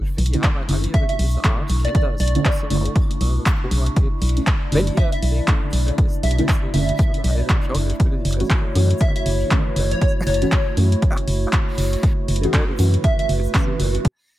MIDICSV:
0, 0, Header, 1, 6, 480
1, 0, Start_track
1, 0, Key_signature, 2, "minor"
1, 0, Tempo, 504202
1, 1854, Time_signature, 4, 2, 24, 8
1, 13402, End_track
2, 0, Start_track
2, 0, Title_t, "Digital synth lead"
2, 0, Program_c, 0, 84
2, 894, Note_on_c, 0, 76, 87
2, 986, Note_off_c, 0, 76, 0
2, 1038, Note_on_c, 0, 76, 77
2, 1100, Note_off_c, 0, 76, 0
2, 1758, Note_on_c, 0, 74, 85
2, 1820, Note_off_c, 0, 74, 0
2, 1854, Note_on_c, 0, 74, 76
2, 1946, Note_off_c, 0, 74, 0
2, 2094, Note_on_c, 0, 74, 96
2, 2574, Note_off_c, 0, 74, 0
2, 4735, Note_on_c, 0, 76, 88
2, 4827, Note_off_c, 0, 76, 0
2, 4879, Note_on_c, 0, 76, 75
2, 4940, Note_off_c, 0, 76, 0
2, 5934, Note_on_c, 0, 76, 89
2, 6099, Note_off_c, 0, 76, 0
2, 6414, Note_on_c, 0, 76, 96
2, 7096, Note_off_c, 0, 76, 0
2, 8574, Note_on_c, 0, 76, 86
2, 8666, Note_off_c, 0, 76, 0
2, 8718, Note_on_c, 0, 76, 77
2, 8779, Note_off_c, 0, 76, 0
2, 9438, Note_on_c, 0, 73, 88
2, 9499, Note_off_c, 0, 73, 0
2, 9534, Note_on_c, 0, 73, 78
2, 9626, Note_off_c, 0, 73, 0
2, 9774, Note_on_c, 0, 73, 96
2, 10254, Note_off_c, 0, 73, 0
2, 12413, Note_on_c, 0, 76, 86
2, 12506, Note_off_c, 0, 76, 0
2, 12558, Note_on_c, 0, 76, 77
2, 12620, Note_off_c, 0, 76, 0
2, 13402, End_track
3, 0, Start_track
3, 0, Title_t, "Ambient pad"
3, 0, Program_c, 1, 92
3, 0, Note_on_c, 1, 57, 83
3, 0, Note_on_c, 1, 62, 75
3, 0, Note_on_c, 1, 64, 77
3, 0, Note_on_c, 1, 85, 92
3, 3736, Note_off_c, 1, 85, 0
3, 3774, Note_on_c, 1, 74, 92
3, 7576, Note_off_c, 1, 62, 0
3, 7576, Note_off_c, 1, 74, 0
3, 7613, Note_on_c, 1, 66, 76
3, 7614, Note_on_c, 1, 73, 92
3, 11416, Note_off_c, 1, 73, 0
3, 11454, Note_on_c, 1, 71, 92
3, 13402, Note_off_c, 1, 57, 0
3, 13402, Note_off_c, 1, 64, 0
3, 13402, Note_off_c, 1, 66, 0
3, 13402, Note_off_c, 1, 71, 0
3, 13402, End_track
4, 0, Start_track
4, 0, Title_t, "Synth stab"
4, 0, Program_c, 2, 62
4, 317, Note_on_c, 2, 50, 88
4, 318, Note_on_c, 2, 57, 78
4, 319, Note_on_c, 2, 61, 79
4, 320, Note_on_c, 2, 64, 94
4, 431, Note_off_c, 2, 50, 0
4, 432, Note_off_c, 2, 57, 0
4, 432, Note_off_c, 2, 61, 0
4, 432, Note_off_c, 2, 64, 0
4, 653, Note_on_c, 2, 50, 75
4, 654, Note_on_c, 2, 57, 71
4, 655, Note_on_c, 2, 61, 70
4, 656, Note_on_c, 2, 64, 85
4, 809, Note_off_c, 2, 50, 0
4, 810, Note_off_c, 2, 57, 0
4, 810, Note_off_c, 2, 61, 0
4, 811, Note_off_c, 2, 64, 0
4, 1373, Note_on_c, 2, 50, 74
4, 1374, Note_on_c, 2, 57, 66
4, 1375, Note_on_c, 2, 61, 68
4, 1376, Note_on_c, 2, 69, 79
4, 1594, Note_off_c, 2, 50, 0
4, 1594, Note_off_c, 2, 57, 0
4, 1595, Note_off_c, 2, 61, 0
4, 1595, Note_off_c, 2, 69, 0
4, 2236, Note_on_c, 2, 50, 95
4, 2238, Note_on_c, 2, 57, 90
4, 2239, Note_on_c, 2, 61, 89
4, 2240, Note_on_c, 2, 64, 110
4, 2351, Note_off_c, 2, 50, 0
4, 2351, Note_off_c, 2, 57, 0
4, 2352, Note_off_c, 2, 61, 0
4, 2352, Note_off_c, 2, 64, 0
4, 2573, Note_on_c, 2, 50, 75
4, 2574, Note_on_c, 2, 57, 72
4, 2575, Note_on_c, 2, 61, 72
4, 2576, Note_on_c, 2, 64, 86
4, 2729, Note_off_c, 2, 50, 0
4, 2729, Note_off_c, 2, 57, 0
4, 2730, Note_off_c, 2, 61, 0
4, 2731, Note_off_c, 2, 64, 0
4, 4157, Note_on_c, 2, 50, 82
4, 4158, Note_on_c, 2, 57, 79
4, 4159, Note_on_c, 2, 61, 79
4, 4160, Note_on_c, 2, 64, 96
4, 4271, Note_off_c, 2, 50, 0
4, 4271, Note_off_c, 2, 57, 0
4, 4272, Note_off_c, 2, 61, 0
4, 4272, Note_off_c, 2, 64, 0
4, 4492, Note_on_c, 2, 50, 77
4, 4494, Note_on_c, 2, 57, 73
4, 4495, Note_on_c, 2, 61, 73
4, 4496, Note_on_c, 2, 64, 86
4, 4649, Note_off_c, 2, 50, 0
4, 4649, Note_off_c, 2, 57, 0
4, 4650, Note_off_c, 2, 61, 0
4, 4651, Note_off_c, 2, 64, 0
4, 5213, Note_on_c, 2, 50, 72
4, 5214, Note_on_c, 2, 57, 68
4, 5215, Note_on_c, 2, 61, 68
4, 5216, Note_on_c, 2, 69, 81
4, 5434, Note_off_c, 2, 50, 0
4, 5434, Note_off_c, 2, 57, 0
4, 5435, Note_off_c, 2, 61, 0
4, 5435, Note_off_c, 2, 69, 0
4, 6076, Note_on_c, 2, 50, 95
4, 6078, Note_on_c, 2, 57, 88
4, 6079, Note_on_c, 2, 61, 89
4, 6080, Note_on_c, 2, 64, 110
4, 6191, Note_off_c, 2, 50, 0
4, 6191, Note_off_c, 2, 57, 0
4, 6192, Note_off_c, 2, 61, 0
4, 6192, Note_off_c, 2, 64, 0
4, 6413, Note_on_c, 2, 50, 79
4, 6414, Note_on_c, 2, 57, 73
4, 6415, Note_on_c, 2, 61, 69
4, 6416, Note_on_c, 2, 64, 83
4, 6569, Note_off_c, 2, 50, 0
4, 6569, Note_off_c, 2, 57, 0
4, 6570, Note_off_c, 2, 61, 0
4, 6571, Note_off_c, 2, 64, 0
4, 7997, Note_on_c, 2, 52, 87
4, 7998, Note_on_c, 2, 57, 78
4, 7999, Note_on_c, 2, 61, 78
4, 8000, Note_on_c, 2, 66, 95
4, 8111, Note_off_c, 2, 52, 0
4, 8111, Note_off_c, 2, 57, 0
4, 8112, Note_off_c, 2, 61, 0
4, 8112, Note_off_c, 2, 66, 0
4, 8333, Note_on_c, 2, 52, 76
4, 8334, Note_on_c, 2, 57, 71
4, 8335, Note_on_c, 2, 61, 70
4, 8336, Note_on_c, 2, 66, 83
4, 8489, Note_off_c, 2, 52, 0
4, 8489, Note_off_c, 2, 57, 0
4, 8490, Note_off_c, 2, 61, 0
4, 8491, Note_off_c, 2, 66, 0
4, 9052, Note_on_c, 2, 52, 73
4, 9053, Note_on_c, 2, 57, 69
4, 9054, Note_on_c, 2, 61, 68
4, 9056, Note_on_c, 2, 71, 81
4, 9273, Note_off_c, 2, 52, 0
4, 9274, Note_off_c, 2, 57, 0
4, 9274, Note_off_c, 2, 61, 0
4, 9275, Note_off_c, 2, 71, 0
4, 9916, Note_on_c, 2, 52, 97
4, 9917, Note_on_c, 2, 57, 91
4, 9918, Note_on_c, 2, 61, 90
4, 9920, Note_on_c, 2, 66, 107
4, 10031, Note_off_c, 2, 52, 0
4, 10031, Note_off_c, 2, 57, 0
4, 10032, Note_off_c, 2, 61, 0
4, 10032, Note_off_c, 2, 66, 0
4, 10253, Note_on_c, 2, 52, 76
4, 10254, Note_on_c, 2, 57, 70
4, 10255, Note_on_c, 2, 61, 68
4, 10256, Note_on_c, 2, 66, 88
4, 10409, Note_off_c, 2, 52, 0
4, 10410, Note_off_c, 2, 57, 0
4, 10410, Note_off_c, 2, 61, 0
4, 10411, Note_off_c, 2, 66, 0
4, 11836, Note_on_c, 2, 52, 83
4, 11838, Note_on_c, 2, 57, 80
4, 11839, Note_on_c, 2, 61, 79
4, 11840, Note_on_c, 2, 66, 93
4, 11951, Note_off_c, 2, 52, 0
4, 11951, Note_off_c, 2, 57, 0
4, 11952, Note_off_c, 2, 61, 0
4, 11952, Note_off_c, 2, 66, 0
4, 12173, Note_on_c, 2, 52, 78
4, 12174, Note_on_c, 2, 57, 72
4, 12175, Note_on_c, 2, 61, 70
4, 12176, Note_on_c, 2, 66, 86
4, 12329, Note_off_c, 2, 52, 0
4, 12329, Note_off_c, 2, 57, 0
4, 12330, Note_off_c, 2, 61, 0
4, 12331, Note_off_c, 2, 66, 0
4, 12893, Note_on_c, 2, 52, 75
4, 12894, Note_on_c, 2, 57, 66
4, 12895, Note_on_c, 2, 61, 65
4, 12896, Note_on_c, 2, 71, 81
4, 13114, Note_off_c, 2, 52, 0
4, 13114, Note_off_c, 2, 57, 0
4, 13115, Note_off_c, 2, 61, 0
4, 13115, Note_off_c, 2, 71, 0
4, 13402, End_track
5, 0, Start_track
5, 0, Title_t, "FM bass"
5, 0, Program_c, 3, 39
5, 174, Note_on_c, 3, 35, 99
5, 343, Note_off_c, 3, 35, 0
5, 655, Note_on_c, 3, 30, 87
5, 823, Note_off_c, 3, 30, 0
5, 1134, Note_on_c, 3, 35, 86
5, 1303, Note_off_c, 3, 35, 0
5, 1614, Note_on_c, 3, 35, 87
5, 1783, Note_off_c, 3, 35, 0
5, 2094, Note_on_c, 3, 35, 99
5, 2263, Note_off_c, 3, 35, 0
5, 2574, Note_on_c, 3, 30, 83
5, 2743, Note_off_c, 3, 30, 0
5, 3054, Note_on_c, 3, 35, 86
5, 3223, Note_off_c, 3, 35, 0
5, 3534, Note_on_c, 3, 35, 86
5, 3703, Note_off_c, 3, 35, 0
5, 4014, Note_on_c, 3, 35, 99
5, 4183, Note_off_c, 3, 35, 0
5, 4494, Note_on_c, 3, 30, 86
5, 4663, Note_off_c, 3, 30, 0
5, 4974, Note_on_c, 3, 35, 90
5, 5143, Note_off_c, 3, 35, 0
5, 5454, Note_on_c, 3, 35, 84
5, 5623, Note_off_c, 3, 35, 0
5, 5934, Note_on_c, 3, 35, 99
5, 6103, Note_off_c, 3, 35, 0
5, 6414, Note_on_c, 3, 30, 86
5, 6583, Note_off_c, 3, 30, 0
5, 6894, Note_on_c, 3, 35, 95
5, 7063, Note_off_c, 3, 35, 0
5, 7374, Note_on_c, 3, 30, 87
5, 7543, Note_off_c, 3, 30, 0
5, 7854, Note_on_c, 3, 30, 101
5, 8023, Note_off_c, 3, 30, 0
5, 8334, Note_on_c, 3, 42, 83
5, 8503, Note_off_c, 3, 42, 0
5, 8814, Note_on_c, 3, 30, 89
5, 8983, Note_off_c, 3, 30, 0
5, 9294, Note_on_c, 3, 30, 85
5, 9463, Note_off_c, 3, 30, 0
5, 9774, Note_on_c, 3, 30, 96
5, 9943, Note_off_c, 3, 30, 0
5, 10254, Note_on_c, 3, 42, 87
5, 10423, Note_off_c, 3, 42, 0
5, 10734, Note_on_c, 3, 30, 87
5, 10903, Note_off_c, 3, 30, 0
5, 11214, Note_on_c, 3, 30, 88
5, 11383, Note_off_c, 3, 30, 0
5, 11694, Note_on_c, 3, 30, 102
5, 11863, Note_off_c, 3, 30, 0
5, 12174, Note_on_c, 3, 42, 86
5, 12343, Note_off_c, 3, 42, 0
5, 12654, Note_on_c, 3, 30, 86
5, 12823, Note_off_c, 3, 30, 0
5, 13134, Note_on_c, 3, 30, 88
5, 13303, Note_off_c, 3, 30, 0
5, 13402, End_track
6, 0, Start_track
6, 0, Title_t, "Drums"
6, 175, Note_on_c, 9, 46, 100
6, 247, Note_on_c, 9, 42, 65
6, 270, Note_off_c, 9, 46, 0
6, 318, Note_off_c, 9, 42, 0
6, 318, Note_on_c, 9, 42, 53
6, 414, Note_off_c, 9, 42, 0
6, 414, Note_on_c, 9, 36, 101
6, 415, Note_on_c, 9, 39, 113
6, 415, Note_on_c, 9, 42, 65
6, 509, Note_off_c, 9, 36, 0
6, 510, Note_off_c, 9, 39, 0
6, 510, Note_off_c, 9, 42, 0
6, 654, Note_on_c, 9, 46, 100
6, 750, Note_off_c, 9, 46, 0
6, 798, Note_on_c, 9, 42, 56
6, 893, Note_off_c, 9, 42, 0
6, 894, Note_on_c, 9, 36, 120
6, 894, Note_on_c, 9, 42, 64
6, 989, Note_off_c, 9, 36, 0
6, 990, Note_off_c, 9, 42, 0
6, 1038, Note_on_c, 9, 42, 55
6, 1134, Note_off_c, 9, 42, 0
6, 1134, Note_on_c, 9, 46, 99
6, 1230, Note_off_c, 9, 46, 0
6, 1374, Note_on_c, 9, 36, 102
6, 1374, Note_on_c, 9, 42, 68
6, 1375, Note_on_c, 9, 39, 123
6, 1469, Note_off_c, 9, 36, 0
6, 1470, Note_off_c, 9, 39, 0
6, 1470, Note_off_c, 9, 42, 0
6, 1614, Note_on_c, 9, 46, 101
6, 1710, Note_off_c, 9, 46, 0
6, 1758, Note_on_c, 9, 42, 54
6, 1854, Note_off_c, 9, 42, 0
6, 1854, Note_on_c, 9, 36, 120
6, 1854, Note_on_c, 9, 42, 67
6, 1949, Note_off_c, 9, 36, 0
6, 1950, Note_off_c, 9, 42, 0
6, 2094, Note_on_c, 9, 46, 103
6, 2167, Note_on_c, 9, 42, 62
6, 2190, Note_off_c, 9, 46, 0
6, 2238, Note_off_c, 9, 42, 0
6, 2238, Note_on_c, 9, 42, 54
6, 2334, Note_off_c, 9, 42, 0
6, 2334, Note_on_c, 9, 36, 107
6, 2334, Note_on_c, 9, 42, 61
6, 2335, Note_on_c, 9, 39, 117
6, 2429, Note_off_c, 9, 36, 0
6, 2430, Note_off_c, 9, 39, 0
6, 2430, Note_off_c, 9, 42, 0
6, 2574, Note_on_c, 9, 46, 103
6, 2670, Note_off_c, 9, 46, 0
6, 2718, Note_on_c, 9, 42, 53
6, 2813, Note_off_c, 9, 42, 0
6, 2814, Note_on_c, 9, 36, 126
6, 2814, Note_on_c, 9, 42, 64
6, 2909, Note_off_c, 9, 36, 0
6, 2910, Note_off_c, 9, 42, 0
6, 2958, Note_on_c, 9, 42, 53
6, 3053, Note_off_c, 9, 42, 0
6, 3054, Note_on_c, 9, 46, 103
6, 3149, Note_off_c, 9, 46, 0
6, 3294, Note_on_c, 9, 36, 108
6, 3294, Note_on_c, 9, 42, 66
6, 3295, Note_on_c, 9, 39, 125
6, 3389, Note_off_c, 9, 36, 0
6, 3390, Note_off_c, 9, 39, 0
6, 3390, Note_off_c, 9, 42, 0
6, 3534, Note_on_c, 9, 46, 104
6, 3630, Note_off_c, 9, 46, 0
6, 3678, Note_on_c, 9, 42, 54
6, 3774, Note_off_c, 9, 42, 0
6, 3774, Note_on_c, 9, 36, 124
6, 3774, Note_on_c, 9, 42, 63
6, 3869, Note_off_c, 9, 36, 0
6, 3870, Note_off_c, 9, 42, 0
6, 4014, Note_on_c, 9, 46, 104
6, 4086, Note_on_c, 9, 42, 60
6, 4109, Note_off_c, 9, 46, 0
6, 4158, Note_off_c, 9, 42, 0
6, 4158, Note_on_c, 9, 42, 51
6, 4253, Note_off_c, 9, 42, 0
6, 4254, Note_on_c, 9, 36, 106
6, 4254, Note_on_c, 9, 42, 59
6, 4255, Note_on_c, 9, 39, 112
6, 4349, Note_off_c, 9, 36, 0
6, 4350, Note_off_c, 9, 39, 0
6, 4350, Note_off_c, 9, 42, 0
6, 4494, Note_on_c, 9, 46, 105
6, 4589, Note_off_c, 9, 46, 0
6, 4638, Note_on_c, 9, 42, 52
6, 4733, Note_off_c, 9, 42, 0
6, 4734, Note_on_c, 9, 36, 122
6, 4734, Note_on_c, 9, 42, 61
6, 4829, Note_off_c, 9, 36, 0
6, 4829, Note_off_c, 9, 42, 0
6, 4878, Note_on_c, 9, 42, 53
6, 4973, Note_off_c, 9, 42, 0
6, 4974, Note_on_c, 9, 46, 102
6, 5069, Note_off_c, 9, 46, 0
6, 5214, Note_on_c, 9, 36, 112
6, 5214, Note_on_c, 9, 42, 66
6, 5215, Note_on_c, 9, 39, 123
6, 5309, Note_off_c, 9, 36, 0
6, 5310, Note_off_c, 9, 39, 0
6, 5310, Note_off_c, 9, 42, 0
6, 5454, Note_on_c, 9, 46, 109
6, 5549, Note_off_c, 9, 46, 0
6, 5598, Note_on_c, 9, 42, 48
6, 5693, Note_off_c, 9, 42, 0
6, 5694, Note_on_c, 9, 36, 121
6, 5694, Note_on_c, 9, 42, 61
6, 5789, Note_off_c, 9, 36, 0
6, 5789, Note_off_c, 9, 42, 0
6, 5934, Note_on_c, 9, 46, 108
6, 6006, Note_on_c, 9, 42, 59
6, 6029, Note_off_c, 9, 46, 0
6, 6078, Note_off_c, 9, 42, 0
6, 6078, Note_on_c, 9, 42, 51
6, 6173, Note_off_c, 9, 42, 0
6, 6174, Note_on_c, 9, 36, 107
6, 6174, Note_on_c, 9, 42, 59
6, 6175, Note_on_c, 9, 39, 108
6, 6269, Note_off_c, 9, 36, 0
6, 6270, Note_off_c, 9, 39, 0
6, 6270, Note_off_c, 9, 42, 0
6, 6414, Note_on_c, 9, 46, 101
6, 6510, Note_off_c, 9, 46, 0
6, 6558, Note_on_c, 9, 42, 51
6, 6653, Note_off_c, 9, 42, 0
6, 6654, Note_on_c, 9, 36, 119
6, 6654, Note_on_c, 9, 42, 62
6, 6749, Note_off_c, 9, 36, 0
6, 6750, Note_off_c, 9, 42, 0
6, 6798, Note_on_c, 9, 42, 51
6, 6894, Note_off_c, 9, 42, 0
6, 6894, Note_on_c, 9, 46, 103
6, 6989, Note_off_c, 9, 46, 0
6, 7134, Note_on_c, 9, 36, 109
6, 7134, Note_on_c, 9, 42, 63
6, 7135, Note_on_c, 9, 39, 112
6, 7229, Note_off_c, 9, 36, 0
6, 7230, Note_off_c, 9, 39, 0
6, 7230, Note_off_c, 9, 42, 0
6, 7374, Note_on_c, 9, 46, 103
6, 7469, Note_off_c, 9, 46, 0
6, 7518, Note_on_c, 9, 42, 47
6, 7613, Note_off_c, 9, 42, 0
6, 7614, Note_on_c, 9, 36, 117
6, 7614, Note_on_c, 9, 42, 61
6, 7709, Note_off_c, 9, 36, 0
6, 7709, Note_off_c, 9, 42, 0
6, 7854, Note_on_c, 9, 46, 104
6, 7926, Note_on_c, 9, 42, 59
6, 7949, Note_off_c, 9, 46, 0
6, 7998, Note_off_c, 9, 42, 0
6, 7998, Note_on_c, 9, 42, 50
6, 8094, Note_off_c, 9, 42, 0
6, 8094, Note_on_c, 9, 36, 106
6, 8094, Note_on_c, 9, 42, 57
6, 8095, Note_on_c, 9, 39, 106
6, 8189, Note_off_c, 9, 36, 0
6, 8190, Note_off_c, 9, 39, 0
6, 8190, Note_off_c, 9, 42, 0
6, 8334, Note_on_c, 9, 46, 103
6, 8430, Note_off_c, 9, 46, 0
6, 8478, Note_on_c, 9, 42, 50
6, 8574, Note_off_c, 9, 42, 0
6, 8574, Note_on_c, 9, 36, 118
6, 8574, Note_on_c, 9, 42, 59
6, 8669, Note_off_c, 9, 36, 0
6, 8670, Note_off_c, 9, 42, 0
6, 8718, Note_on_c, 9, 42, 52
6, 8813, Note_off_c, 9, 42, 0
6, 8814, Note_on_c, 9, 46, 105
6, 8909, Note_off_c, 9, 46, 0
6, 9054, Note_on_c, 9, 36, 102
6, 9054, Note_on_c, 9, 42, 63
6, 9055, Note_on_c, 9, 39, 116
6, 9149, Note_off_c, 9, 36, 0
6, 9149, Note_off_c, 9, 42, 0
6, 9150, Note_off_c, 9, 39, 0
6, 9294, Note_on_c, 9, 46, 101
6, 9389, Note_off_c, 9, 46, 0
6, 9438, Note_on_c, 9, 42, 50
6, 9533, Note_off_c, 9, 42, 0
6, 9534, Note_on_c, 9, 36, 113
6, 9534, Note_on_c, 9, 42, 63
6, 9629, Note_off_c, 9, 36, 0
6, 9630, Note_off_c, 9, 42, 0
6, 9774, Note_on_c, 9, 46, 97
6, 9846, Note_on_c, 9, 42, 61
6, 9870, Note_off_c, 9, 46, 0
6, 9918, Note_off_c, 9, 42, 0
6, 9918, Note_on_c, 9, 42, 50
6, 10013, Note_off_c, 9, 42, 0
6, 10014, Note_on_c, 9, 36, 99
6, 10014, Note_on_c, 9, 42, 61
6, 10015, Note_on_c, 9, 39, 105
6, 10109, Note_off_c, 9, 36, 0
6, 10109, Note_off_c, 9, 42, 0
6, 10110, Note_off_c, 9, 39, 0
6, 10254, Note_on_c, 9, 46, 96
6, 10350, Note_off_c, 9, 46, 0
6, 10398, Note_on_c, 9, 42, 52
6, 10494, Note_off_c, 9, 42, 0
6, 10494, Note_on_c, 9, 36, 115
6, 10494, Note_on_c, 9, 42, 62
6, 10589, Note_off_c, 9, 36, 0
6, 10590, Note_off_c, 9, 42, 0
6, 10638, Note_on_c, 9, 42, 53
6, 10734, Note_off_c, 9, 42, 0
6, 10734, Note_on_c, 9, 46, 99
6, 10830, Note_off_c, 9, 46, 0
6, 10974, Note_on_c, 9, 36, 101
6, 10975, Note_on_c, 9, 39, 115
6, 10975, Note_on_c, 9, 42, 65
6, 11069, Note_off_c, 9, 36, 0
6, 11070, Note_off_c, 9, 39, 0
6, 11070, Note_off_c, 9, 42, 0
6, 11214, Note_on_c, 9, 46, 97
6, 11309, Note_off_c, 9, 46, 0
6, 11358, Note_on_c, 9, 42, 50
6, 11454, Note_off_c, 9, 42, 0
6, 11454, Note_on_c, 9, 36, 114
6, 11454, Note_on_c, 9, 42, 66
6, 11549, Note_off_c, 9, 36, 0
6, 11550, Note_off_c, 9, 42, 0
6, 11694, Note_on_c, 9, 46, 97
6, 11766, Note_on_c, 9, 42, 63
6, 11789, Note_off_c, 9, 46, 0
6, 11838, Note_off_c, 9, 42, 0
6, 11838, Note_on_c, 9, 42, 55
6, 11933, Note_off_c, 9, 42, 0
6, 11934, Note_on_c, 9, 36, 98
6, 11934, Note_on_c, 9, 42, 64
6, 11935, Note_on_c, 9, 39, 109
6, 12029, Note_off_c, 9, 36, 0
6, 12029, Note_off_c, 9, 42, 0
6, 12030, Note_off_c, 9, 39, 0
6, 12174, Note_on_c, 9, 46, 96
6, 12269, Note_off_c, 9, 46, 0
6, 12318, Note_on_c, 9, 42, 54
6, 12413, Note_off_c, 9, 42, 0
6, 12414, Note_on_c, 9, 36, 116
6, 12414, Note_on_c, 9, 42, 65
6, 12509, Note_off_c, 9, 36, 0
6, 12509, Note_off_c, 9, 42, 0
6, 12558, Note_on_c, 9, 42, 54
6, 12653, Note_off_c, 9, 42, 0
6, 12654, Note_on_c, 9, 46, 96
6, 12749, Note_off_c, 9, 46, 0
6, 12894, Note_on_c, 9, 36, 100
6, 12894, Note_on_c, 9, 42, 68
6, 12895, Note_on_c, 9, 39, 114
6, 12989, Note_off_c, 9, 36, 0
6, 12989, Note_off_c, 9, 42, 0
6, 12990, Note_off_c, 9, 39, 0
6, 13134, Note_on_c, 9, 46, 99
6, 13229, Note_off_c, 9, 46, 0
6, 13278, Note_on_c, 9, 42, 52
6, 13373, Note_off_c, 9, 42, 0
6, 13402, End_track
0, 0, End_of_file